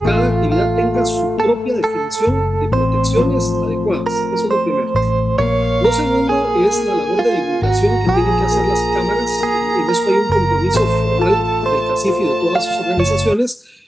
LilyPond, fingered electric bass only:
\new Staff \with { instrumentName = "Fingered electric bass" } { \clef bass \time 6/8 \key f \phrygian \tempo 4. = 45 a,,2~ a,,8 ges,,8 | a,,2~ a,,8 a,,8 | bes,,2~ bes,,8 aes,,8 | bes,,2~ bes,,8 ges,,8 |
a,,2~ a,,8 ges,,8 | }